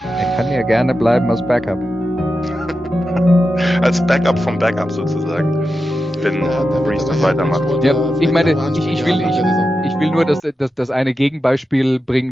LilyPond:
\new Staff \with { instrumentName = "Harp" } { \time 6/8 \key ces \lydian \tempo 4. = 57 << { <ees'' fis'' aes''>4. f''4. | ees''4 des''8 ees''4 f''8 | ees''4. d''4. | c''4 bes'8 c''4. |
ees''4 ges''8 aes''4 bes''8 | } \\ { <b,, ges>16 ais16 fis'16 dis'16 fis16 dis'16 fis16 dis'16 fis'16 ais16 dis'16 fis'16 | ees,16 bes16 f'16 ges'16 f16 ges'16 f16 ges'16 f'16 bes16 ges'16 f'16 | aes,16 c'16 ees'16 g'16 ees16 g'16 ees16 g'16 ees'16 c'16 g'16 ees'16 | c,16 d'16 ees'16 g'16 ees16 g'16 ees16 g'16 ees'16 d'16 g'16 ees'16 |
aes,16 c'16 ges'16 bes'16 ges16 bes'16 ges16 bes'16 ges'16 c'16 bes'16 ges'16 | } >> }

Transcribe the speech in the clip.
Er kann ja gerne bleiben als Backup. als Backup vom Backup sozusagen, wenn der, der Breeze das weitermacht. Ja, ich meine, ich, ich, will, ich, ich, will nur das, das, das eine Gegenbeispiel bringen.